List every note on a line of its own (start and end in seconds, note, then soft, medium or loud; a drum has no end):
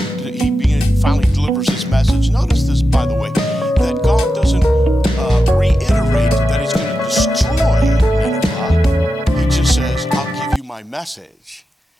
0.00 0.36 F#3 medium
0.00 0.36 A3 soft
0.00 0.36 B3 medium
0.00 0.78 B4 medium
0.40 0.58 B3 medium
0.40 muted fingered electric bass stroke soft
0.40 closed hi-hat medium
0.64 0.79 A1 medium
0.64 kick medium
0.81 1.16 G1 medium
0.81 closed hi-hat medium
1.06 1.20 C#4 medium
1.23 1.43 F#1 medium
1.23 muted clean electric guitar stroke soft
1.23 kick loud
1.23 closed hi-hat medium
1.48 1.62 B3 medium
1.67 snare loud
1.67 closed hi-hat medium
1.91 2.06 A1 medium
2.08 2.42 A1 medium
2.08 2.26 C#4 medium
2.08 kick medium
2.08 closed hi-hat medium
2.50 3.18 B1 loud
2.50 5.85 A#2 soft
2.50 5.85 D#3 medium
2.50 2.68 A#3 medium
2.50 5.85 C#4 medium
2.50 kick loud
2.50 closed hi-hat medium
2.93 3.11 B3 medium
2.93 3.34 C#5 medium
2.93 kick medium
2.93 closed hi-hat medium
3.35 3.61 D#5 medium
3.35 snare loud
3.35 closed hi-hat medium
3.62 3.79 C#5 medium
3.76 3.96 B3 medium
3.76 muted fingered electric bass stroke soft
3.76 kick medium
3.76 closed hi-hat medium
3.81 4.03 B4 medium
4.03 4.17 B1 medium
4.03 4.22 A#4 medium
4.19 closed hi-hat medium
4.23 4.61 B4 medium
4.43 4.59 A#1 medium
4.43 4.58 C#4 medium
4.43 kick medium
4.61 4.87 C#2 medium
4.61 5.50 A#4 medium
4.61 muted clean electric guitar stroke soft
4.61 kick medium
4.61 closed hi-hat medium
4.86 5.20 B1 medium
4.86 5.00 D#4 medium
5.04 snare loud
5.04 closed hi-hat medium
5.29 5.50 A#1 medium
5.29 snare soft
5.46 5.81 F#1 medium
5.46 5.65 F#4 medium
5.46 5.91 C#5 medium
5.46 closed hi-hat medium
5.70 kick medium
5.88 6.56 A1 loud
5.88 9.24 C#3 medium
5.88 6.07 G#3 medium
5.88 9.24 A3 medium
5.88 9.24 B3 soft
5.88 9.24 G#4 soft
5.88 9.23 B4 medium
5.88 9.24 E5 medium
5.88 6.14 E5 medium
5.88 9.24 G#5 medium
5.88 kick loud
5.88 closed hi-hat medium
6.14 6.22 D5 medium
6.31 6.49 A3 medium
6.31 6.75 C#5 medium
6.31 closed hi-hat medium
6.74 6.98 E5 medium
6.74 snare loud
6.74 closed hi-hat medium
6.99 7.17 C#5 medium
7.16 7.34 A3 medium
7.16 7.56 D5 medium
7.16 muted fingered electric bass stroke soft
7.16 closed hi-hat medium
7.41 7.55 B1 medium
7.41 kick loud
7.41 snare soft
7.57 8.03 A1 medium
7.57 8.02 E5 medium
7.57 closed hi-hat medium
7.82 7.96 C#4 medium
8.00 8.19 G#1 medium
8.00 8.88 A4 medium
8.00 muted clean electric guitar stroke soft
8.00 kick medium
8.00 closed hi-hat medium
8.25 8.38 B3 medium
8.42 muted fingered electric bass stroke soft
8.42 snare loud
8.42 closed hi-hat medium
8.69 9.01 E2 medium
8.84 9.02 C#4 medium
8.84 9.29 C#5 medium
8.84 kick loud
8.84 closed hi-hat medium
9.26 9.94 C2 loud
9.26 10.56 B2 soft
9.26 10.56 E3 soft
9.26 9.45 A3 medium
9.26 10.56 D4 medium
9.26 10.56 G4 medium
9.26 9.67 C5 medium
9.26 10.56 D5 medium
9.26 10.56 E5 medium
9.26 kick loud
9.26 closed hi-hat medium
9.69 9.87 B3 medium
9.69 kick medium
9.69 closed hi-hat medium
10.11 10.50 A5 medium
10.11 snare loud
10.11 closed hi-hat medium
10.52 10.56 G5 loud